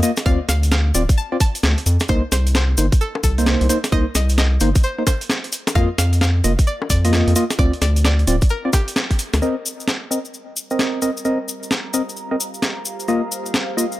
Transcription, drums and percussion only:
0.03 closed hi-hat, cabasa
0.17 snare, closed hi-hat, cabasa
0.26 kick, cabasa
0.49 snare, closed hi-hat, cabasa
0.63 closed hi-hat, cabasa
0.71 snare, cabasa
0.94 closed hi-hat, cabasa
1.09 kick, closed hi-hat, cabasa
1.18 cabasa
1.40 kick, closed hi-hat, cabasa
1.55 closed hi-hat, cabasa
1.63 snare, cabasa
1.78 closed hi-hat
1.86 closed hi-hat, cabasa
2.00 snare, closed hi-hat, cabasa
2.08 kick, cabasa
2.32 snare, closed hi-hat, cabasa
2.47 closed hi-hat, cabasa
2.55 snare, cabasa
2.77 closed hi-hat, cabasa
2.92 kick, closed hi-hat, cabasa
3.01 cabasa
3.15 high bongo
3.23 kick, closed hi-hat, cabasa
3.38 closed hi-hat, cabasa
3.46 snare, cabasa
3.61 closed hi-hat
3.69 closed hi-hat, cabasa
3.84 snare, closed hi-hat, cabasa
3.92 kick, cabasa
4.15 snare, closed hi-hat, cabasa
4.29 closed hi-hat, cabasa
4.38 snare, cabasa
4.60 closed hi-hat, cabasa
4.75 kick, closed hi-hat, cabasa
4.83 cabasa
5.07 kick, closed hi-hat, high bongo, cabasa
5.21 closed hi-hat, cabasa
5.30 snare, cabasa
5.44 closed hi-hat
5.52 closed hi-hat, cabasa
5.67 snare, closed hi-hat, high bongo, cabasa
5.75 kick, cabasa
5.98 snare, closed hi-hat, cabasa
6.13 closed hi-hat, cabasa
6.21 snare, cabasa
6.44 closed hi-hat, cabasa
6.59 kick, closed hi-hat, cabasa
6.67 cabasa
6.82 high bongo
6.90 kick, closed hi-hat, cabasa
7.05 closed hi-hat, cabasa
7.13 snare, cabasa
7.28 closed hi-hat
7.36 closed hi-hat, cabasa
7.50 snare, closed hi-hat, cabasa
7.59 kick, cabasa
7.73 closed hi-hat
7.82 snare, closed hi-hat, cabasa
7.96 closed hi-hat, cabasa
8.05 snare, cabasa
8.19 closed hi-hat
8.27 closed hi-hat, cabasa
8.41 kick, closed hi-hat, cabasa
8.49 cabasa
8.73 kick, closed hi-hat, high bongo, cabasa
8.88 closed hi-hat, cabasa
8.96 snare, cabasa
9.11 kick, closed hi-hat
9.19 closed hi-hat, cabasa
9.33 snare, closed hi-hat, high bongo, cabasa
9.42 cabasa
9.66 cabasa
9.80 cabasa
9.88 snare, cabasa
10.12 cabasa
10.25 cabasa
10.34 cabasa
10.56 cabasa
10.70 cabasa
10.79 snare, cabasa
11.02 cabasa
11.17 cabasa
11.25 cabasa
11.48 cabasa
11.63 cabasa
11.71 snare, cabasa
11.94 cabasa
12.09 cabasa
12.16 cabasa
12.40 cabasa
12.54 cabasa
12.62 snare, cabasa
12.85 cabasa
13.00 cabasa
13.08 cabasa
13.32 cabasa
13.46 cabasa
13.54 snare, cabasa
13.78 cabasa
13.92 cabasa

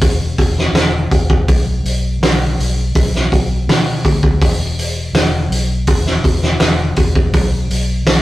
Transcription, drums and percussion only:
0.01 kick, open hi-hat
0.38 kick, open hi-hat
0.58 snare
0.75 snare, open hi-hat
1.11 kick, open hi-hat
1.30 kick
1.48 kick, open hi-hat
1.85 open hi-hat
2.23 snare, open hi-hat
2.60 open hi-hat
2.95 kick, open hi-hat
3.15 snare
3.32 kick, open hi-hat
3.69 snare, open hi-hat
4.05 kick, open hi-hat
4.23 kick
4.42 kick, open hi-hat
4.79 open hi-hat
5.15 snare, open hi-hat
5.52 open hi-hat
5.87 kick, open hi-hat
6.06 snare
6.24 kick, open hi-hat
6.42 snare
6.60 snare, open hi-hat
6.96 kick, open hi-hat
7.15 kick
7.33 kick, open hi-hat
7.70 open hi-hat
8.07 snare, open hi-hat

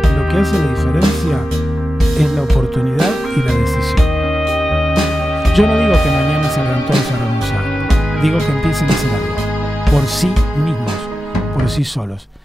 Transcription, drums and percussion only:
0.04 kick, hi-hat pedal, open hi-hat
0.53 hi-hat pedal, open hi-hat
1.01 snare, hi-hat pedal, open hi-hat
1.51 hi-hat pedal, open hi-hat
2.00 kick, hi-hat pedal, open hi-hat
2.49 kick, hi-hat pedal, open hi-hat
2.99 snare, hi-hat pedal, open hi-hat
3.48 hi-hat pedal, open hi-hat
3.97 kick, hi-hat pedal, open hi-hat
4.47 hi-hat pedal, open hi-hat
4.96 snare, hi-hat pedal, open hi-hat
5.45 kick, hi-hat pedal, open hi-hat
5.94 kick, hi-hat pedal, open hi-hat
6.43 hi-hat pedal, open hi-hat
6.92 snare, hi-hat pedal, open hi-hat
7.41 hi-hat pedal, open hi-hat
7.90 kick, hi-hat pedal, open hi-hat
8.39 hi-hat pedal, open hi-hat
8.88 snare, hi-hat pedal, open hi-hat
9.38 hi-hat pedal, open hi-hat
9.87 kick, hi-hat pedal, open hi-hat
10.36 kick, hi-hat pedal, open hi-hat
10.86 snare
11.35 mid tom
11.59 floor tom

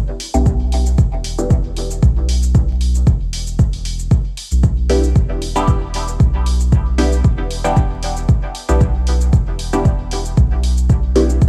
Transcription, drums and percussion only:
0.20 open hi-hat
0.34 cabasa
0.46 kick, cabasa
0.72 open hi-hat
0.86 cabasa
0.98 kick, cabasa
1.24 open hi-hat
1.38 cabasa
1.50 kick, cabasa
1.77 open hi-hat
1.91 cabasa
2.03 kick, cabasa
2.29 open hi-hat
2.43 cabasa
2.55 kick, cabasa
2.81 open hi-hat
2.95 cabasa
3.07 kick, cabasa
3.33 open hi-hat
3.47 cabasa
3.59 kick, cabasa
3.73 open hi-hat
3.85 open hi-hat
3.99 cabasa
4.11 kick, cabasa
4.37 open hi-hat
4.51 cabasa
4.63 kick, cabasa
4.90 open hi-hat
5.04 cabasa
5.16 kick, cabasa
5.42 open hi-hat
5.56 cabasa
5.68 kick, cabasa
5.94 open hi-hat
6.08 cabasa
6.20 kick, cabasa
6.46 open hi-hat
6.60 cabasa
6.72 kick, cabasa
6.98 open hi-hat
7.12 cabasa
7.24 kick, cabasa
7.50 open hi-hat
7.64 cabasa
7.77 kick, cabasa
8.03 open hi-hat
8.17 cabasa
8.29 kick, cabasa
8.55 open hi-hat
8.69 cabasa
8.81 kick, cabasa
9.07 open hi-hat
9.21 cabasa
9.33 kick, cabasa
9.59 open hi-hat
9.73 cabasa
9.85 kick, cabasa
10.11 open hi-hat
10.25 cabasa
10.37 kick, cabasa
10.63 open hi-hat
10.78 cabasa
10.90 kick, cabasa
11.16 open hi-hat
11.30 cabasa
11.42 kick, cabasa

